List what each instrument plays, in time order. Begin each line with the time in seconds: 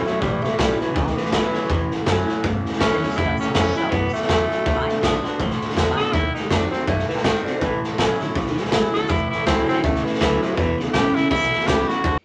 Already playing: steel-string acoustic guitar E2
0.06 clean electric guitar A2 F#3, tenor saxophone A3, steel-string acoustic guitar C#4 E4, snare
0.21 upright bass A1, clean electric guitar A2 E3, steel-string acoustic guitar A2, tenor saxophone G3, kick, snare
0.43 tenor saxophone A3, muted upright bass stroke, snare
0.58 upright bass B1, clean electric guitar A2 F#3, steel-string acoustic guitar E3 A3 C#4 E4, tenor saxophone G3, kick, snare, hi-hat pedal
0.79 clean electric guitar A2 F#3, tenor saxophone E3, steel-string acoustic guitar C#4 E4, muted upright bass stroke, snare
0.94 upright bass C#2, steel-string acoustic guitar E2, clean electric guitar A2 E3, kick, snare
1.07 snare
1.16 tenor saxophone E3, snare
1.25 snare
1.32 upright bass D2, clean electric guitar A2 F#3, tenor saxophone E3, steel-string acoustic guitar E3 A3 C#4 E4, kick, snare, hi-hat pedal
1.53 clean electric guitar A2 F#3, steel-string acoustic guitar C#4 E4, muted upright bass stroke, snare
1.68 upright bass E2, clean electric guitar A2 E3, steel-string acoustic guitar A2, kick, snare
1.91 snare
2.06 upright bass F#2, clean electric guitar A2 F#3, steel-string acoustic guitar E3 A3 C#4 E4, kick, snare, hi-hat pedal
2.27 clean electric guitar A2 F#3, steel-string acoustic guitar C#4 E4, snare
2.42 steel-string acoustic guitar E2, upright bass G2, clean electric guitar A2 E3, kick, snare
2.65 muted upright bass stroke, snare
2.73 snare
2.80 clean electric guitar A2 F#3, upright bass A2, steel-string acoustic guitar E3 A3 C#4 E4, tenor saxophone C#4, kick, snare, hi-hat pedal
3.01 clean electric guitar A2 F#3, steel-string acoustic guitar C#4 E4, muted upright bass stroke, snare
3.17 upright bass E2, clean electric guitar A2 E3, steel-string acoustic guitar A2, tenor saxophone E4, kick, snare
3.40 tenor saxophone C#4, snare
3.54 upright bass F2, steel-string acoustic guitar E3 A3 C#4 E4, clean electric guitar F#3, tenor saxophone C#4, kick, snare, hi-hat pedal
3.75 clean electric guitar A2 F#3, steel-string acoustic guitar C#4 E4, tenor saxophone E4, snare
3.91 upright bass F#2, clean electric guitar A2 E3, steel-string acoustic guitar B2, tenor saxophone B3, kick, snare
4.14 tenor saxophone A3, snare
4.22 snare
4.27 upright bass E2, clean electric guitar A2 F#3, steel-string acoustic guitar C#3, kick, snare, hi-hat pedal
4.50 clean electric guitar A2 F#3, snare
4.65 upright bass D2, clean electric guitar D3 A3, steel-string acoustic guitar D3, kick, snare
4.89 muted upright bass stroke, snare
5.02 upright bass B1, clean electric guitar D3 B3, steel-string acoustic guitar D3 A3 D4 F#4, kick, snare, hi-hat pedal
5.24 clean electric guitar D3 B3, steel-string acoustic guitar D4 F#4, muted upright bass stroke, snare
5.39 upright bass A1, steel-string acoustic guitar A2, clean electric guitar D3 A3, kick, snare
5.51 snare
5.61 muted upright bass stroke, snare
5.69 snare
5.76 upright bass E2, clean electric guitar D3 B3, steel-string acoustic guitar D3 A3 D4 F#4, kick, snare, hi-hat pedal
5.97 clean electric guitar D3 B3, steel-string acoustic guitar D4 F#4, tenor saxophone A4, snare
6.13 upright bass D#2, clean electric guitar D#3 A#3, steel-string acoustic guitar D#3, tenor saxophone E4, kick, snare
6.35 tenor saxophone D#4, snare
6.50 upright bass F2, clean electric guitar D#3 C4, steel-string acoustic guitar D#3 A3 C4 F#4, tenor saxophone D4, kick, snare, hi-hat pedal
6.72 clean electric guitar D#3 C4, tenor saxophone C4, steel-string acoustic guitar C4 F#4, snare
6.87 upright bass F#2, clean electric guitar D#3 A#3, tenor saxophone A3, steel-string acoustic guitar A3, kick, snare
6.99 snare
7.09 tenor saxophone E3, snare
7.17 snare
7.24 upright bass G#2, tenor saxophone D#3, clean electric guitar D#3 C4, steel-string acoustic guitar D#3 A3 C4 F#4, kick, snare, hi-hat pedal
7.45 tenor saxophone D3, clean electric guitar D#3 C4, steel-string acoustic guitar C4 F#4, muted upright bass stroke, snare
7.60 clean electric guitar A2 E3, upright bass A2, steel-string acoustic guitar A2, tenor saxophone E3, kick, snare
7.84 muted upright bass stroke, snare
7.97 clean electric guitar A2 F#3, upright bass B2, steel-string acoustic guitar E3 A3 C#4 E4, kick, snare, hi-hat pedal
8.19 clean electric guitar A2 F#3, steel-string acoustic guitar C#4 E4, muted upright bass stroke, snare
8.35 steel-string acoustic guitar E2, clean electric guitar A2 E3, upright bass C#3, kick, snare
8.46 snare
8.57 muted upright bass stroke, snare
8.65 snare
8.72 upright bass A2, clean electric guitar A2 F#3, steel-string acoustic guitar E3 A3 C#4 E4, kick, snare, hi-hat pedal
8.94 clean electric guitar A2 F#3, steel-string acoustic guitar C#4 E4, tenor saxophone A4, muted upright bass stroke, snare
9.09 upright bass E2, clean electric guitar A2 E3, steel-string acoustic guitar A2, tenor saxophone E4, kick, snare
9.31 tenor saxophone E4, snare
9.46 upright bass C#2, clean electric guitar A2 F#3, steel-string acoustic guitar E3 A3 C#4 E4, tenor saxophone C4, kick, snare, hi-hat pedal
9.68 clean electric guitar A2 F#3, tenor saxophone C4, steel-string acoustic guitar C#4 E4, snare
9.83 upright bass D2, steel-string acoustic guitar E2, clean electric guitar A2 E3, tenor saxophone A3, kick, snare
9.95 snare
10.05 tenor saxophone E3, muted upright bass stroke, snare
10.14 snare
10.20 upright bass C#2, clean electric guitar A2 F#3, tenor saxophone E3, steel-string acoustic guitar E3 A3 C#4 E4, kick, snare, hi-hat pedal
10.42 clean electric guitar A2 F#3, tenor saxophone C3, steel-string acoustic guitar C#4 E4, snare
10.56 steel-string acoustic guitar E2, clean electric guitar E2 B2, upright bass E2, tenor saxophone E3, kick, snare
10.79 snare
10.93 upright bass G#1, clean electric guitar E2 C#3, steel-string acoustic guitar E3 G#3 B3 E4, tenor saxophone G4, kick, snare, hi-hat pedal
11.15 clean electric guitar E2 C#3, steel-string acoustic guitar B3 E4, tenor saxophone E4, muted upright bass stroke, snare
11.30 upright bass B1, clean electric guitar E2 B2, steel-string acoustic guitar B2, tenor saxophone E4, kick, snare
11.42 snare
11.53 muted upright bass stroke, snare
11.60 snare
11.67 upright bass C#2, clean electric guitar E2 C#3, steel-string acoustic guitar E3 G#3 B3 E4, tenor saxophone G4, kick, snare, hi-hat pedal
11.88 clean electric guitar E2 C#3, steel-string acoustic guitar B3 E4, tenor saxophone F#4, snare
12.04 upright bass D2, clean electric guitar D3 A3, steel-string acoustic guitar D3, kick, snare